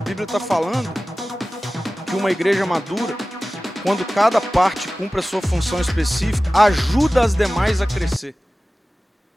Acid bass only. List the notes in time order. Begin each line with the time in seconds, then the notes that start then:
0.06 B2
0.18 E3
0.28 B3
0.40 B3
0.51 B2
0.62 B3
0.73 B2
0.85 E3
0.96 B2
1.07 E3
1.18 B3
1.30 B3
1.41 B2
1.52 B3
1.63 B2
1.74 E3
1.85 B2
1.97 E3
2.08 B3
2.19 B3
2.30 B2
2.42 B3
2.53 B2
2.64 E3
2.75 B2
2.86 E3
2.97 B3
3.09 B3
3.20 B2
3.31 B3
3.42 B2
3.54 E3
3.65 B2
3.76 E3
3.87 B3
3.98 B3
4.09 B2
4.21 E3
4.32 B3
4.43 B3
4.54 B2
4.65 E3
4.76 B2
4.88 E3
5.44 B2
5.55 E3
5.66 B3
5.77 B3
5.88 B2
6.00 B3
6.11 B2
6.22 E3
6.33 B2
6.45 E3
6.55 B3
6.67 B3
6.78 B2
6.89 B3
7.00 B2
7.12 E3
7.23 B2
7.34 E3
7.45 B3
7.56 B3
7.67 B2
7.79 B3
7.90 B2
8.01 E3
8.12 B2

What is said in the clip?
Bíblia está falando que uma igreja madura, quando cada parte cumpre a sua função específica, ajuda as demais a crescer.